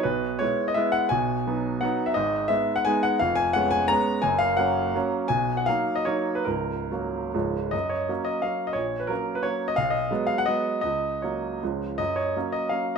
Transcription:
<<
  \new Staff \with { instrumentName = "Grand piano" } { \time 3/4 \key gis \minor \tempo 4 = 169 b'4 cis''8. dis''16 e''8 fis''8 | gis''2 fis''8. e''16 | dis''4 e''8. fis''16 gis''8 fis''8 | \key fis \major eis''8 gis''8 fis''8 gis''8 ais''4 |
gis''8 eis''8 fis''4. r8 | gis''8. fis''16 eis''8. dis''16 cis''8. b'16 | ais'2 r4 | dis''8 cis''4 dis''8 eis''8. dis''16 |
cis''8. b'16 ais'8. b'16 cis''8. dis''16 | eis''8 dis''4 eis''16 fis''16 dis''4 | dis''4 cis''4 r4 | dis''8 cis''4 dis''8 eis''8. r16 | }
  \new Staff \with { instrumentName = "Grand piano" } { \clef bass \time 3/4 \key gis \minor <b,, b,>4 <gis b e'>4 <gis b e'>4 | <b,, b,>4 <fis b dis'>4 <fis b dis'>4 | <gis,, gis,>4 <gis b dis'>4 <gis b dis'>4 | \key fis \major <eis,, eis,>4 <gis b cis'>4 <gis b cis'>4 |
<fis,, fis,>4 <fis ais cis'>4 <fis ais cis'>4 | <b,, b,>4 <fis ais dis'>4 <fis ais dis'>4 | <cis,, cis,>4 <fis ais cis'>4 <cis,, cis, eis gis cis'>4 | fis,4 <fis ais cis'>4 <fis ais cis'>4 |
ais,,4 <fis ais cis'>4 <fis ais cis'>4 | b,,4 <fis gis b>4 <fis gis b>4 | cis,4 <fis ais>4 <cis, eis gis cis'>4 | fis,4 <fis ais cis'>4 <fis ais cis'>4 | }
>>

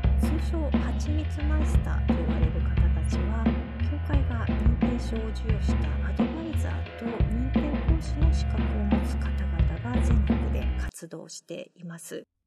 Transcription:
<<
  \new Staff \with { instrumentName = "Sub bass" } { \clef bass \time 4/4 \key e \major \tempo 4 = 88 cis,4. e,8 cis,2 | cis,4 r8 e,4 b,,4. | cis,4 r8 e,8 r8 b,,4. | cis,2 r8 cis,4 b,,8 | }
  \new DrumStaff \with { instrumentName = "Drums" } \drummode { \time 4/4 <bd cymr>16 sn16 cymr8 <hho sn>8 cymr16 cymr16 cymr16 sn16 <bd cymr>8 <cymr sn>16 sn16 <bd cymr>16 cymr16 | <bd cymr>8 <cymr sn>8 <cymr sn>8 cymr8 <bd cymr>16 cymr16 <cymr sn>16 bd16 <cymr sn>8 cymr8 | <bd cymr>16 sn16 cymr8 <hho sn>8 cymr16 cymr16 cymr16 sn16 <bd cymr>8 <cymr sn>16 sn16 <bd cymr>16 cymr16 | <bd cymr>8 <cymr sn>8 <cymr sn>8 cymr8 <bd cymr>16 cymr16 <cymr sn>16 bd16 <cymr sn>8 cymr8 | }
>>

